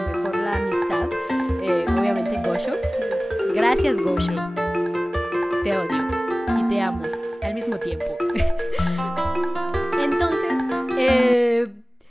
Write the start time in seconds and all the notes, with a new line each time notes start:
Already playing: F4 G4 D5
0.06 calabash thump
0.14 F4, calabash click
0.25 calabash click
0.33 F4 A4
0.45 calabash click
0.52 A#4, calabash thump
0.64 calabash click
0.72 F4 C5, calabash click
0.82 calabash click
0.92 F4 D5, calabash click
1.01 calabash thump, calabash click
1.11 A4 C5, calabash click
1.30 C4 C5, calabash click
1.40 calabash click
1.49 A#4, calabash thump
1.59 calabash click
1.68 F4 A4
1.79 calabash click
1.87 A#3 G4, calabash thump
1.97 G5, calabash click
2.06 F5
2.16 E5, calabash click
2.25 D5
2.35 F5, calabash thump, calabash click
2.44 A#4 E5, calabash click
2.55 D5, calabash click
2.64 C5, calabash click
2.73 A#4, calabash click
2.83 D5, calabash thump
2.93 C5
3.02 A#4
3.11 C5, calabash click
3.20 A#4
3.31 A4, calabash thump
3.39 G4, calabash click
3.50 F4, calabash click
3.59 F4 G4
3.69 A4, calabash click
3.79 G4, calabash thump
3.89 F4
3.98 E4
4.07 D4, calabash click
4.17 F3, calabash thump, calabash click
4.29 calabash click
4.37 F4
4.57 A4 D5, calabash click
4.67 calabash thump
4.75 F4, calabash click
4.86 calabash click
4.94 F4 C5
5.06 calabash click
5.13 A#4 D5, calabash thump
5.24 calabash click
5.32 F4 C5, calabash click
5.43 calabash click
5.51 F4 D5, calabash click
5.62 calabash thump, calabash click
5.70 A4 C5
5.90 C4 A4, calabash click
5.99 calabash click
6.09 A4 A#4, calabash thump
6.19 calabash click
6.28 F4 G4
6.38 calabash click
6.47 A#3 F4, calabash thump, calabash click
6.56 calabash click
6.84 G5, calabash click
6.94 calabash thump
7.03 A#4, calabash click
7.13 calabash click
7.23 A#4
7.33 calabash click
7.42 E5, calabash thump
7.62 A#4, calabash click
7.72 calabash click
7.82 A#4, calabash click
7.91 calabash thump, calabash click
8.00 D5, calabash click
8.20 F4, calabash click
8.30 calabash click
8.39 E5, calabash thump
8.50 calabash click
8.59 A#4
8.78 F3, calabash thump, calabash click
8.87 calabash click
8.98 C4
9.16 E4 D5, calabash click
9.24 calabash thump
9.35 F4, calabash click
9.43 calabash click
9.55 F4
9.64 calabash click
9.74 G4 A#4, calabash thump
9.83 calabash click
9.92 F4 A4, calabash click
10.02 calabash click
10.11 F4 A4, calabash click
10.21 calabash thump, calabash click
10.31 G4 A4, calabash click
10.49 C4, calabash click
10.60 calabash click
10.69 F4 A#4
10.80 calabash click
10.89 F4 G4
11.00 calabash click
11.08 A#3 F4, calabash thump
11.20 calabash click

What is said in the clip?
mejor la amistad. Eh, obviamente, Gosho. Gracias, Gosho. Te odio y te amo al mismo tiempo. Entonces, eh,